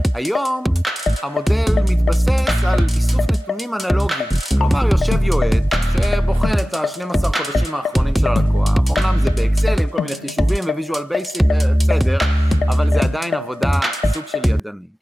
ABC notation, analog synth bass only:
X:1
M:4/4
L:1/16
Q:1/4=148
K:Bbdor
V:1 name="Analog synth bass" clef=bass
z6 F,,2 z2 =A,,, z3 =D,,2 | B,,,6 D,,2 B,,,8 | z6 D,,2 z2 F,,, z D,,2 B,,, B,,, | E,,,6 G,,,2 E,,,8 |
z6 G,,,2 z2 B,,, z3 E,,,2 | A,,,6 C,,2 A,,,8 | z6 =A,,,2 z8 | =D,,6 F,,2 D,,8 |
z6 F,,2 z2 =A,,, z3 =D,,2 |]